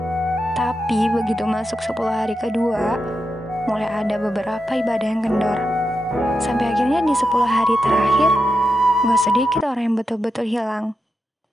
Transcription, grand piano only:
Already playing: E2 B3 F#4 A4 D5
2.74 A1 B3
2.79 F#4 A4
2.83 C#5
5.26 A1 B3
5.30 F#4 A4
5.34 C#5
6.10 C#2 B3
6.15 E4 G#4
6.19 C#5
7.83 C#2 A3
7.88 E4 F#4
7.92 D5
9.55 C#2 A3

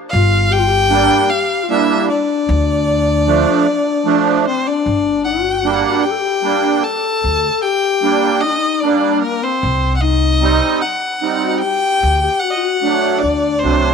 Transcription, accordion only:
0.90 G3 A#3 D4
1.70 G3 A#3 D4
3.27 F3 A3 D4
4.05 F3 A3 D4
5.64 G3 A#3 D4
6.43 G3 A#3 D4
8.02 G3 A#3 D4
8.83 G3 A#3 D4
10.42 G3 C4 D#4
11.22 G3 C4 D#4
12.82 F#3 A3 D4
13.62 F#3 A3 D4

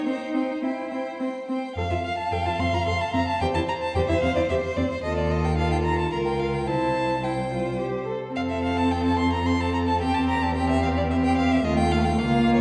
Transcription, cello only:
0.06 D#4
0.63 E4
1.76 F2
1.91 F2
2.32 F2
2.45 F2
2.59 F2
2.73 F2
2.86 F2
3.13 F2
3.41 E2
3.55 E2
3.95 E2
4.09 E2
4.22 E2
4.37 E2
4.50 E2
4.77 E2
5.03 D#2
6.13 C#2
6.68 C2
8.36 F2
10.00 E2
11.64 D#2
12.19 C#2

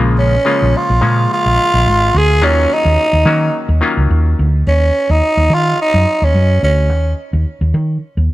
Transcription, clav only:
Already playing: C#3 F3 G#3 A#3 F4
0.45 C#3 F3 G#3 A#3 F4
1.01 C#3 F3 G#3 A#3 C#4
2.42 D#3 F#3 A#3 C#4 F4
3.25 D#3 F#3 A#3 C#4 F#4
3.81 D#3 F#3 A#3 C#4 F4

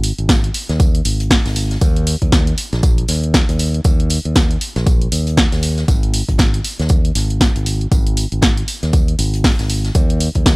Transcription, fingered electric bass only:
Already playing: G#1
0.18 G#1
0.69 D#2
1.05 G#1
1.46 G#1
1.81 D#2
2.22 D#2
2.73 A#1
3.09 D#2
3.49 D#2
3.85 D#2
4.25 D#2
4.76 A#1
5.12 D#2
5.52 D#2
5.88 G#1
6.29 G#1
6.79 D#2
7.15 G#1
7.56 G#1
7.92 G#1
8.32 G#1
8.83 D#2
9.19 G#1
9.59 G#1
9.95 D#2
10.35 D#2

